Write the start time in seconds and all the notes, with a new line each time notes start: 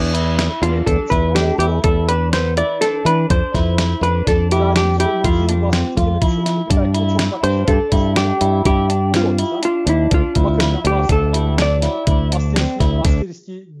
Already playing: E2
0.14 E4, closed hi-hat
0.38 E4, snare, closed hi-hat
0.62 E2 D4 F4, closed hi-hat
0.86 E2 D4 A4, kick, closed hi-hat
1.10 E2 E4 B4, kick, closed hi-hat
1.35 D4 G4, snare, closed hi-hat
1.58 E2 E4 G4, closed hi-hat
1.84 E2 E4 A4, kick, closed hi-hat
2.08 D4 B4, closed hi-hat
2.33 B3 C5, snare, closed hi-hat
2.57 E4 D5, closed hi-hat
2.81 D4 A4, snare, closed hi-hat
3.05 E3 D4 B4, closed hi-hat
3.30 F2 D4 C5, kick, closed hi-hat
3.54 F2 E4, kick, snare, closed hi-hat
3.78 E4, snare, closed hi-hat
4.01 F2 D4 B4, closed hi-hat
4.27 F2 D4 A4, kick, snare, closed hi-hat
4.51 E4 G4, closed hi-hat
4.76 D4 G4, snare, closed hi-hat
5.00 E4 G4, closed hi-hat
5.24 F2 E4 F4, kick, closed hi-hat
5.49 D4, closed hi-hat
5.73 C4, snare, closed hi-hat
5.97 F2 F4, kick, closed hi-hat
6.21 F3 E4, kick, closed hi-hat
6.46 E4, snare, closed hi-hat
6.70 G2 D4, kick, closed hi-hat
6.94 E4, closed hi-hat
7.19 E4, snare, closed hi-hat
7.43 G2 D4 C5, closed hi-hat
7.67 G2 D4 A4, kick, closed hi-hat
7.92 G2 E4, kick, closed hi-hat
8.16 D4 G4, snare, closed hi-hat
8.41 G2 E4, closed hi-hat
8.65 G2 E4 G4, kick, closed hi-hat
8.90 D4, closed hi-hat
9.14 C4 F4, snare, closed hi-hat
9.38 E4, closed hi-hat
9.62 D4 F4, closed hi-hat
9.86 D#2 D4 E4, closed hi-hat
10.11 D2 D4 F4, kick, closed hi-hat
10.35 D2 E4, kick, closed hi-hat
10.60 E4, snare, closed hi-hat
10.84 D2 D4 G4, closed hi-hat
11.09 D2 D4 A4, kick, closed hi-hat
11.33 E4, closed hi-hat
11.58 D4, snare, closed hi-hat
11.62 D5
11.82 E4, snare, closed hi-hat
12.07 D2 E4, kick, closed hi-hat
12.32 D4, closed hi-hat
12.56 C4, snare, closed hi-hat
12.80 D2 E4, kick, snare, closed hi-hat
13.04 D2 D4, kick, snare, closed hi-hat